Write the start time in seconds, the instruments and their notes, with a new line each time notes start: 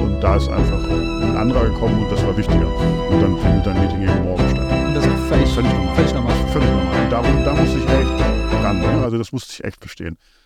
Already playing: analog synth bass C#2, sub bass C#2, french horn section E3, analog synth pad E3 G#3 E4 C#5, violin section E5
0.25 cello section C#2, analog synth bass C#2, double bass section C#2, tuba C#2, viola section E3 E4, synth arpeggio sound E3, trombone section E3 G#3, french horn section C#4, violin section G#4 E5 C#6, taiko low-mid
0.57 sub bass E1, double bass section E1, tuba E1, cello section E2, analog synth bass E2, analog synth pad E3 G3 E4 B4, synth arpeggio sound E3, viola section E3 E4, french horn section E4, violin section G4 E5 E6, taiko
0.90 double bass section E1, tuba E1, cello section E2, viola section E3 E4, analog synth bass E3, synth arpeggio sound B3, violin section G4 E5
1.21 tuba E1, double bass section E1, cello section E2, analog synth bass E2, viola section E3 E4, trombone section E3 G3, synth arpeggio sound E4, violin section G4 E5
1.52 tuba E1, double bass section E1, cello section E2, analog synth bass E2, viola section E3 E4, synth arpeggio sound E3, french horn section B3, violin section G4 E5 B5, taiko
1.85 double bass section E1, tuba E1, cello section E2, analog synth bass E2, viola section E3 E4, violin section G4 E5
2.16 tuba E1, double bass section E1, analog synth bass E2, cello section E2, trombone section E3 G3, viola section E3 E4, synth arpeggio sound G3, violin section G4 E5, taiko low-mid
2.47 tuba E1, double bass section E1, analog synth bass E2, cello section E2, viola section E3 E4, synth arpeggio sound E3, french horn section B3, violin section G4 E5 B5, taiko
2.80 double bass section E1, tuba E1, cello section E2, analog synth bass E3, viola section E3 E4, synth arpeggio sound B3, violin section G4 E5
3.11 double bass section E1, tuba E1, analog synth bass E2, cello section E2, trombone section E3 G3, viola section E3 E4, synth arpeggio sound E4, violin section G4 E5
3.42 double bass section E1, tuba E1, analog synth bass E2, cello section E2, viola section E3 E4, synth arpeggio sound E3, french horn section G3, violin section G4 E5 G5, taiko
3.74 tuba E1, double bass section E1, analog synth bass E2, cello section E2, viola section E3 E4, violin section G4 E5
4.06 tuba E1, double bass section E1, analog synth bass E2, cello section E2, viola section E3 E4, trombone section E3 G3, synth arpeggio sound G3, violin section G4 E5, taiko low-mid
4.37 analog synth bass C2, tuba C2, double bass section C2, sub bass C2, cello section C3, synth arpeggio sound C3, analog synth pad E3 G3 G4 C5, viola section E3 E4, french horn section E4, violin section G4 E5 E6, taiko
4.70 tuba C2, double bass section C2, analog synth bass C3, cello section C3, viola section E3 E4, synth arpeggio sound G3, violin section G4 E5
5.01 analog synth bass C2, tuba C2, double bass section C2, cello section C3, viola section E3 E4, trombone section E3 G3, synth arpeggio sound C4, violin section G4 E5
5.33 analog synth bass C2, tuba C2, double bass section C2, cello section C3, synth arpeggio sound C3, viola section E3 E4, french horn section C4, violin section G4 E5 C6, taiko
5.65 tuba C2, analog synth bass C2, double bass section C2, cello section C3, viola section E3 E4, violin section G4 E5
5.97 analog synth bass C2, double bass section C2, tuba C2, cello section C3, synth arpeggio sound E3, viola section E3 E4, trombone section E3 G3, violin section G4 E5, taiko low-mid
6.28 analog synth bass C2, tuba C2, double bass section C2, cello section C3, synth arpeggio sound C3, viola section E3 E4, french horn section C4, violin section G4 E5 C6, taiko
6.60 tuba C2, double bass section C2, analog synth bass C3, cello section C3, viola section E3 E4, synth arpeggio sound G3, violin section G4 E5, taiko rim
6.92 analog synth bass C2, tuba C2, double bass section C2, cello section C3, trombone section E3 G3, viola section E3 E4, synth arpeggio sound C4, violin section G4 E5
7.23 analog synth bass C2, tuba C2, double bass section C2, synth arpeggio sound C3, cello section C3, viola section E3 E4, french horn section E4, violin section G4 E5 E6, taiko
7.55 analog synth bass C2, tuba C2, double bass section C2, cello section C3, viola section E3 E4, violin section G4 E5
7.87 analog synth bass C2, double bass section C2, tuba C2, cello section C3, viola section E3 E4, synth arpeggio sound E3, trombone section E3 G3, french horn section E4, violin section G4 E5 D#6, taiko low-mid
8.18 double bass section A1, tuba A1, sub bass A1, analog synth bass A2, cello section A2, viola section E3 E4, synth arpeggio sound A3, analog synth pad A3, french horn section E4, violin section A4 C5 E6, taiko
8.50 tuba A1, double bass section A1, cello section A2, viola section E3 E4, analog synth bass A3, synth arpeggio sound E4, violin section A4 C5, taiko rim
8.81 double bass section A1, tuba A1, cello section A2, analog synth bass A2, viola section E3 E4, trombone section E3 C4, violin section A4 C5, synth arpeggio sound A4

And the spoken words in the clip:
Und da ist einfach ein anderer gekommen und das war wichtiger. Und dann findet dein Meeting eben morgen statt. Und das ist auch völlig, Völlig normal. völlig normal. Völlig normal. Und darum, da musste ich echt dran. Ne? Also das musste ich echt verstehen.